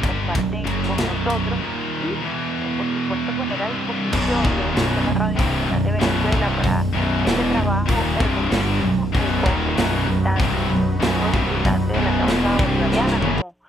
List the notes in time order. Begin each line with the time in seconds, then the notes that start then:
0.03 G1 G2 D3 G3, kick, ride
0.35 B0 B1 F#2, kick, ride
0.66 F#1 F#2 C#3 F#3, ride
0.83 snare
0.98 B0 B1 F#2 B2, snare, ride
1.30 ride
1.61 D#2 A#2 D#3
2.22 E2 B2 E3
3.49 C2 G2 C3
4.12 B0 B1 F#2 B2, kick, crash
4.42 D#1 D#2 A#2 D#3, kick
4.74 B0 B1 F#2 B2, snare, open hi-hat
5.06 B0 B1 F#2
5.38 C1 C2 G2 C3, kick, open hi-hat
5.67 B0 B1 F#2
5.71 B1
6.00 B0 B1 F#2 B2, snare, open hi-hat
6.32 C1 C2 G2 C3, kick
6.63 B0 B1 F#2, kick, open hi-hat
6.94 B0 B1 F#2 B2
7.26 E1 E2 B2 E3, snare, open hi-hat
7.57 B0 B1 F#2
7.88 D#1 D#2 A#2 D#3, kick, open hi-hat
8.20 C1 C2 G2 C3, kick
8.51 G1 G2 D3 G3, snare, open hi-hat
8.82 B0 B1 F#2
9.15 B0 B1 F#2 B2 F#3 D#4 F#4 B4, kick, open hi-hat
9.45 D#1 D#2 A#2 D#3, kick
9.76 B0 B1 F#2 B2, snare, open hi-hat
10.07 B0 B1 F#2
10.38 C1 C2 G2 C3, kick, open hi-hat
10.70 B0 B1 F#2
11.01 B0 B1 F#2 B2, snare, open hi-hat
11.32 C1 C2 G2 C3, kick
11.63 B0 B1 F#2, kick, open hi-hat
11.94 B0 B1 F#2 B2
12.26 E1 E2 B2 E3, snare, open hi-hat
12.58 C1 C2 G2 C3 G3 C4 G4, kick
12.92 snare
13.07 snare
13.20 F#1 F#2 C#3 F#3 B3 F#4 B4, high tom
13.38 high tom